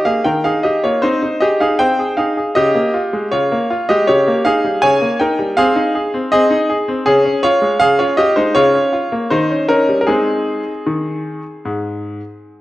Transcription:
0.05 A#3 G#4 F5
0.24 D#3 A#4 G5
0.44 D#4 G#4 F5
0.63 G4 D#5
0.84 A#3 F4 C#5
1.02 C4 D#4 C5
1.23 D#4
1.40 G4 G#4 D#5
1.60 D#4 G#4 F5
1.79 C4 C5 G5
1.99 G#4
2.17 D#4 G#4 F5
2.37 G#4
2.55 C#3 G4 D#5
2.75 A#3
2.94 F4
3.13 G#3
3.32 C#3 F4 C#5
3.52 A#3
3.71 F4
3.89 G#3 G4 D#5
4.07 C#3 G4 C#5
4.28 A#3
4.45 D#4 G#4 F5
4.65 G3
4.82 C#3 C#5 G#5
5.01 A#3
5.20 D#4 A#4 G5
5.39 G3
5.57 C4 G#4 F5
5.76 D#4
5.95 G#4
6.14 C4
6.32 C4 G#4 D#5
6.51 D#4
6.70 G#4
6.88 C4
7.06 C#3 C#4 G#4
7.25 C#4
7.43 F4 C#5
7.62 G#3
7.79 C#3 G#4 F5
7.99 C#4 F4 C#5
8.17 F4 G4 D#5
8.36 G#3 D#4 C5
8.55 C#3 F4 C#5
8.75 C#4
8.93 F4
9.12 A#3
9.30 D#3 D#4 C5
9.50 C#4
9.68 C#4 D#4 A#4
9.88 G3
10.01 A#4
10.06 G#3 C4 D#4 G#4
10.87 D#3
11.65 G#2

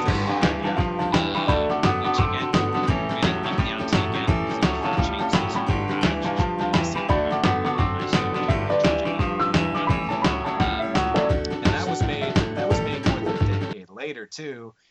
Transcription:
0.05 G1 G2 D3 G3 D4 G4 B4, kick, snare, crash
0.27 D4 G4 B4, muted upright bass stroke, snare
0.41 D2 G2 E3 G3 D4 G4 B4, snare, hi-hat pedal
0.60 G2 E3 B4 G#5
0.64 D4 G4 F5 A5, muted upright bass stroke, snare
0.76 E2 G2 F3 G3 D4 G4 B4 F5 A5, kick, snare
0.99 D2 D4 G4 B4 F5 A5, snare
1.11 E2 G2 E3 G3 D4 G4 B4 G5 B5, snare, hi-hat pedal
1.34 G2 E3 D4 G4 B4 G5 B5, muted upright bass stroke, snare
1.47 D2 D3 A3 D4 F#4 A4 D5 B5, kick, snare
1.69 D4 F#4 A4 F#5 D6, snare
1.83 F#2 D3 A3 B3 D4 F#4 A4 F#5 D6, snare, hi-hat pedal
2.04 D3 B3 D4 F#4 A4 F#5 D6, snare
2.15 F#2 D3 A3 C4 D4 C#6, kick, snare
2.19 F#4 A4 D6
2.38 D4 F#4 A4, snare
2.53 G1 D3 A3 B3 D4 F#4 A4, snare, hi-hat pedal
2.72 D3 B3 D4 F#4 A4, muted upright bass stroke, snare
2.82 snare
2.87 A1 A2 E3 G3 C#4 G4 A4, kick, snare
3.09 G3 C#4 G4 A4, muted upright bass stroke, snare
3.22 E2 A2 E3 F#3 G3 C#4 G4 A4, snare, hi-hat pedal
3.43 A2 F#3 G3 C#4 G4 A4, snare
3.51 snare
3.58 F#2 A2 G3 C#4 G4 A4, kick, snare
3.78 E2 G3 C#4 G4 A4, snare
3.92 F#2 A2 E3 F#3 G3 C#4 G4 A4, snare, hi-hat pedal
4.13 A2 F#3 G3 C#4 G4 A4, muted upright bass stroke, snare
4.27 E2 A2 E3 G3 C#4 G4 A4, kick, snare
4.48 G3 C#4 G4 A4, muted upright bass stroke, snare
4.61 C#2 A2 E3 F#3 G3 C#4 G4 A4, snare, hi-hat pedal
4.80 C#4 G4 A4 G#5
4.84 A2 F#3 G3 F5 A5, snare
4.91 snare
4.97 C#2 A2 G3 C#4 G4 A4 F5 A5, kick, snare
5.18 G3 C#4 G4 A4 F5 A5, muted upright bass stroke, snare
5.32 F#1 A2 E3 F#3 G3 C#4 G4 A4 G5 B5, snare, hi-hat pedal
5.52 A2 F#3 G3 C#4 G4 A4 G5 B5, muted upright bass stroke, snare
5.66 G1 G2 D3 G3 D4 G4 B4, kick, snare
5.88 D4 G4 B4, snare
6.01 D2 G2 E3 G3 D4 G4 B4, snare, hi-hat pedal
6.21 D4 G4 B4 F5 G#5, snare
6.25 G2 E3 A5, muted upright bass stroke
6.37 E2 G2 F3 G3 D4 G4 B4 F5 A5, kick, snare
6.58 D2 D4 G4 B4 F5 A5, snare
6.73 E2 G2 E3 G3 D4 G4 B4 G5 B5, snare, hi-hat pedal
6.93 G2 E3 D4 G4 B4 G5 B5, muted upright bass stroke, snare
7.08 D2 D3 A3 D4 F#4 A4 D5 B5, kick, snare
7.30 D4 F#4 A4 F#5 D6, snare
7.43 F#2 D3 A3 B3 D4 F#4 A4 F#5 D6, snare, hi-hat pedal
7.64 D3 B3 D4 F#4 A4 F#5 D6, muted upright bass stroke, snare
7.75 D3 A3 C4 D4 C#6, kick, snare
7.79 F#2 F#4 A4 D6
7.99 D4 F#4 A4, snare
8.13 F#1 D3 A3 B3 D4 F#4 A4, snare, hi-hat pedal
8.34 D3 B3 D4 F#4 A4, muted upright bass stroke, snare
8.42 snare
8.48 G1 G2 D3 G3 D4 G4 B4 E5, kick, snare
8.69 D4 G4 B4 D5, muted upright bass stroke, snare
8.83 D2 G2 E3 G3 D4 G4 B4, snare, hi-hat pedal
9.05 G2 E3 D4 G4 B4, muted upright bass stroke, snare
9.19 E2 G2 F3 G3 D4 G4 B4, kick, snare
9.39 D2 D4 G4 B4 E6, snare
9.53 E2 G2 E3 G3 D4 G4 B4, snare, hi-hat pedal
9.74 G2 E3 D4 G4 B4 D6, muted upright bass stroke, snare
9.87 A1 A2 E3 G3 C#4 E4 C#5 B5, kick, snare
10.09 G3 C#4 E4 C#5 A5, muted upright bass stroke, snare
10.22 C#2 A2 E3 F#3 G3 C#4 C#5 B5, snare, hi-hat pedal
10.26 E4
10.44 A2 F#3 G3 C#4 E4 C#5 A5, muted upright bass stroke, snare
10.57 C#2 A2 G3 C#4 F#5, kick, snare
10.62 E4 C#5
10.79 E4 C#5 E5, muted upright bass stroke
10.84 G3 C#4
10.94 C#2 A2 E3 F#3 G3 C#4 E4 C#5 F#5, snare, hi-hat pedal
11.14 A2 F#3 G3 C#4 E4 A4 C#5 D5, snare
11.29 D2 D3 A3 D4 F#4 A4, kick, snare
11.50 D4 F#4 A4, muted upright bass stroke, snare
11.65 F#2 D3 A3 D4 F#4 A4 A5, kick, snare, hi-hat pedal
11.86 D4 F#4 A4 F#5, snare
11.99 A2 A3 D4 F#4 A4, kick, snare
12.11 snare
12.21 D4 F#4 A4 E5, muted upright bass stroke, snare
12.28 snare
12.35 A2 D3 A3 D4 F#4 A4, kick, snare, hi-hat pedal
12.56 D4 F#4 A4 D5, muted upright bass stroke, snare
12.70 A1 A2 E3 G3 C#4 G4 A4, kick, snare
12.91 G3 C#4 G4 A4, muted upright bass stroke, snare
13.03 A2 E3 G3 C#4 G4 A4, kick, snare, hi-hat pedal
13.22 G#4 A4
13.26 G3 C#4 G4 A4, snare
13.34 G3, snare
13.39 G2 C#4 G4 A4, kick, snare
13.52 snare
13.60 G3 C#4 G4 A4, snare
13.69 snare

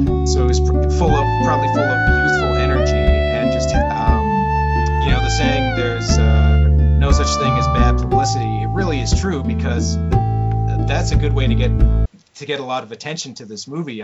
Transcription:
0.06 D2 D3 F#4
0.74 D4
1.06 A1 F#3 A5
1.40 C4
1.74 D4 F#5
2.07 D2 D3 F#4
2.43 E5
2.74 D4 E5
3.07 D2 F#3
3.42 C4
3.74 D2 D4 A5
4.07 D2 D3 A4
4.76 F4
5.08 A1 F3 G5
5.43 C4
5.76 F4 F5
6.08 D2 D3 A4 F5
6.78 F4
7.08 D2 D3 D5
7.44 C3
7.77 B1 B2
8.11 A1 A2 G4
8.78 E4
9.11 E2 E3
9.44 A3
9.78 E4
10.11 A1 A2 G4
10.79 E4
11.12 A1 E3
11.46 A3
11.79 A1 E4

